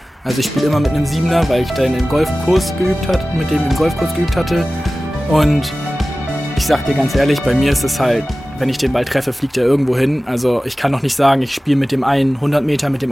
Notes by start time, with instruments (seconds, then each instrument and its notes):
0.29 snare
0.45 snare
0.56 grand piano D5, snare
0.73 mid tom
0.84 fingered electric bass E1, analog synth pad D3 G3 B3 E4, string section G4 G5, grand piano E5, kick, closed hi-hat, muted conga
1.13 fingered electric bass E2, open hi-hat
1.28 grand piano F#5, closed hi-hat
1.42 fingered electric bass E1, grand piano G5, kick, snare, closed hi-hat, high conga
1.58 fingered electric bass E1
1.70 fingered electric bass E2, grand piano E5, open hi-hat, muted conga
1.87 closed hi-hat
1.99 fingered electric bass E1, kick, closed hi-hat, muted conga
2.27 fingered electric bass E2, grand piano E5, open hi-hat, low conga
2.45 closed hi-hat
2.55 fingered electric bass E2, grand piano D5, kick, snare, closed hi-hat, high conga
2.84 fingered electric bass D#1, grand piano D5, open hi-hat
3.01 closed hi-hat, high conga
3.13 fingered electric bass E1, analog synth pad D5, grand piano E5, kick, closed hi-hat, muted conga
3.42 fingered electric bass E2, open hi-hat
3.57 grand piano F#5, closed hi-hat
3.70 fingered electric bass E1, grand piano G5, kick, snare, closed hi-hat, high conga
3.87 fingered electric bass E1
3.98 fingered electric bass E2, grand piano E5, open hi-hat, muted conga
4.15 closed hi-hat
4.28 fingered electric bass E1, kick, closed hi-hat, muted conga
4.55 fingered electric bass E2, grand piano D5, open hi-hat
4.73 closed hi-hat
4.84 fingered electric bass E2, grand piano G5, kick, snare, closed hi-hat, high conga
5.13 fingered electric bass C#2, string section B3 B4, grand piano D5, open hi-hat
5.21 string section C#4 C#5
5.30 string section D4 D5, closed hi-hat, high conga
5.35 string section E4 E5
5.41 fingered electric bass D2, analog synth pad C#3 F#3 A3, string section F#4 F#5, grand piano E5, kick, closed hi-hat
5.71 fingered electric bass D3, open hi-hat
5.86 grand piano F#5, closed hi-hat
5.99 fingered electric bass D2, grand piano G5, kick, snare, closed hi-hat, high conga
6.16 fingered electric bass D2
6.27 fingered electric bass D3, grand piano E5, open hi-hat, muted conga
6.45 closed hi-hat
6.56 fingered electric bass D2, kick, closed hi-hat, muted conga
6.85 fingered electric bass D3, grand piano E5, open hi-hat, low conga
7.03 closed hi-hat
7.13 fingered electric bass D3, grand piano D5, kick, snare, closed hi-hat, high conga
7.41 fingered electric bass C#2, grand piano D5, open hi-hat
7.59 closed hi-hat, high conga
7.72 fingered electric bass D2, kick, closed hi-hat, muted conga
8.00 fingered electric bass D3, open hi-hat
8.15 grand piano E5, closed hi-hat
8.27 fingered electric bass D2, grand piano F#5, kick, snare, closed hi-hat, high conga
8.45 fingered electric bass D2
8.57 fingered electric bass D3, open hi-hat, muted conga
8.74 closed hi-hat
8.85 fingered electric bass D2, grand piano G5, kick, closed hi-hat, muted conga
9.14 fingered electric bass D3, grand piano F#5, open hi-hat
9.32 closed hi-hat
9.43 fingered electric bass D2, kick, snare, closed hi-hat, high conga
9.72 fingered electric bass C#2, open hi-hat
9.88 closed hi-hat, high conga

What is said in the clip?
Also ich spiele immer mit einem Siebener, weil ich den im Golfkurs geübt hat, mit dem im Golfkurs geübt hatte. Und ich sag dir ganz ehrlich, bei mir ist es halt, wenn ich den Ball treffe, fliegt er irgendwo hin. Also ich kann noch nicht sagen, ich spiele mit dem einen 100 Meter, mit dem